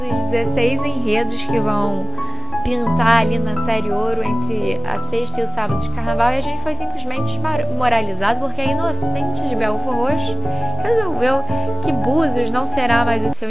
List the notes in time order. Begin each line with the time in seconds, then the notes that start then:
Already playing: C#3 A4 G#5 A5 C#6
0.10 F#2 A5
0.44 C#3 A4
0.79 C#6
1.14 G#5
1.49 C#3 A5
1.83 A4
2.18 C#6
2.52 G#5
2.86 E2 B5
3.22 B4
3.56 E6
3.91 F#5
4.25 B2 B5
4.61 B4
4.96 E6
5.34 F#5
5.69 D2 D6
6.07 D5
6.43 A5
6.80 F#5
7.16 A2 D6
7.55 D5
7.91 A5
8.28 F#5
8.65 F#2 A5
8.83 A4
9.02 C#3 F#5
9.20 G#5
9.38 F#5
9.56 A4
9.74 F#5
9.92 G#5
10.09 F#2 A5
10.28 A4
10.45 C#3 F#5
10.61 G#5
10.79 F#5
10.96 A4
11.15 F#5
11.32 G#5
11.49 F#2 A5
11.67 A4
11.84 C#3 F#5
12.02 G#5
12.19 F#5
12.36 A4
12.54 F#5
12.72 G#5
12.90 F#2 A5
13.07 A4
13.25 C#3 F#5